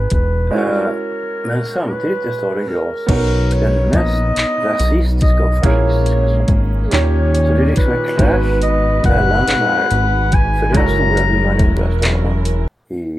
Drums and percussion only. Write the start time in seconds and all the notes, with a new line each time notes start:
0.10 kick, closed hi-hat
3.09 kick, closed hi-hat, crash
3.51 closed hi-hat
3.93 kick, closed hi-hat
4.36 clap, closed hi-hat
4.80 closed hi-hat
5.21 kick, closed hi-hat
5.64 kick, closed hi-hat
6.06 closed hi-hat
6.48 kick, closed hi-hat
6.91 clap, closed hi-hat
7.35 closed hi-hat
7.76 kick, closed hi-hat
8.19 kick, closed hi-hat
8.62 closed hi-hat
9.04 kick, closed hi-hat
9.48 clap, closed hi-hat
9.91 closed hi-hat
10.32 kick, closed hi-hat
10.74 kick, closed hi-hat
11.17 closed hi-hat
11.59 kick, closed hi-hat
12.02 clap, closed hi-hat
12.45 closed hi-hat